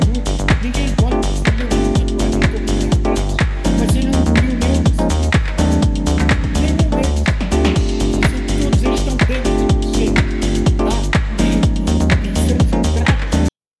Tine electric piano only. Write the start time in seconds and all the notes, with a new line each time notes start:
1.11 A3 C4 D4 F4 G4
1.71 A3 C4 D4 F4 G4
3.05 A3 C4 D4 F4 G4
3.64 F3 G#3 A#3 C#4 D#4
4.98 F3 G#3 A#3 C#4 D#4
5.58 E3 G3 A3 C4 D4
6.92 E3 G3 A3 C4 D4
7.51 A3 C4 D4 F4 G4
8.85 A3 C4 D4 F4 G4
9.45 A3 C4 D4 F4 G4
10.79 A3 C4 D4 F4 G4
11.38 F3 G#3 A#3 C#4 D#4
12.72 F3 G#3 A#3 C#4 D#4
13.32 E3 G3 A3 C4 D4